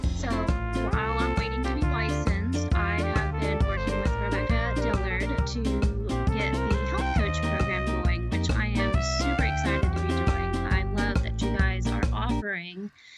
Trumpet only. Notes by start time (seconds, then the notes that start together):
0.31 E4
0.49 F4
0.93 A4
1.65 G4
1.83 F4
2.73 F4
3.03 G4
3.33 A4
3.61 D5
3.77 C5
3.91 C5
4.07 A#4
4.36 C5
4.51 D5
4.66 C5
4.81 A#4
4.96 G4
5.10 A4
5.26 A#4
6.10 G4
6.29 A4
6.57 A#4
6.74 C5
7.01 G5
7.19 D#5
8.79 D5
8.95 E5
9.22 F5
9.39 G5
9.66 C5
9.83 G4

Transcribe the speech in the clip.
So while I'm waiting to be licensed, I have been working with Rebecca Dillard to get the health coach program going, which I am super excited to be doing. I love that you guys are offering